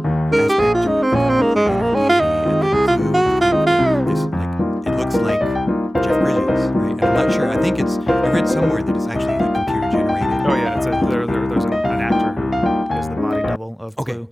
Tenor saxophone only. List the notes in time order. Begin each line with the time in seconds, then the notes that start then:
0.32 A#4
0.49 G4
0.60 G#4
0.74 F4
0.88 D#4
1.03 C4
1.15 C#4
1.29 C4
1.41 A#3
1.56 G#3
1.68 G3
1.82 A#3
1.95 C#4
2.09 F4
2.20 D#4
2.62 G4
2.73 G#4
2.88 F4
3.14 F#4
3.41 F4
3.52 D#4
3.67 F4